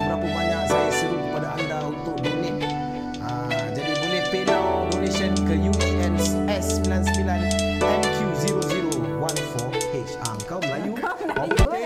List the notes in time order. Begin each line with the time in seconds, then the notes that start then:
Already playing: E2 G3 B3 D4 E4 F#4 G4 A4 D5 E5 F#5
0.03 closed hi-hat
0.25 E5
0.40 closed hi-hat
0.48 closed hi-hat
0.70 D3 E4 F#4 A4 B4 D5, closed hi-hat
0.92 D5, closed hi-hat
1.08 B4
1.37 closed hi-hat
1.51 closed hi-hat
1.59 C#5
1.81 closed hi-hat
2.18 closed hi-hat
2.25 B4, closed hi-hat
2.47 B4, closed hi-hat
2.62 A4
2.70 closed hi-hat
3.14 closed hi-hat
3.29 closed hi-hat
3.51 E5
3.59 closed hi-hat
3.81 D5
3.95 closed hi-hat
4.03 closed hi-hat
4.25 closed hi-hat
4.47 E2 G3 D4 E4 F#4 G4 A4 D5 E5, closed hi-hat
4.68 G3
4.86 A4
4.92 closed hi-hat
5.07 E5, closed hi-hat
5.14 D5
5.37 closed hi-hat
5.73 closed hi-hat
5.81 C#5, closed hi-hat
6.03 closed hi-hat
6.18 B4
6.25 closed hi-hat
6.70 closed hi-hat
6.84 closed hi-hat
7.07 A5
7.14 closed hi-hat
7.37 E5
7.51 closed hi-hat
7.59 closed hi-hat
7.81 D3 E4 F#4 A4 B4 D5, closed hi-hat
8.03 D5, closed hi-hat
8.23 B4
8.48 closed hi-hat
8.62 closed hi-hat
8.70 C#5
8.92 closed hi-hat
9.29 closed hi-hat
9.36 B4, closed hi-hat
9.59 B4, closed hi-hat
9.73 A4
9.81 closed hi-hat
10.25 closed hi-hat
10.40 closed hi-hat
10.62 E5
11.29 cross-stick
11.36 cross-stick
11.51 cross-stick
11.59 E1 F#4 G4 A4 D5 E5, kick, closed hi-hat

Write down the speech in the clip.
berapa banyak saya seru kepada anda untuk donate Ah, jadi boleh pay now donation ke UEN S99 MQ0014H. Ah, kau Melayu, Kau Melayu, orang putih,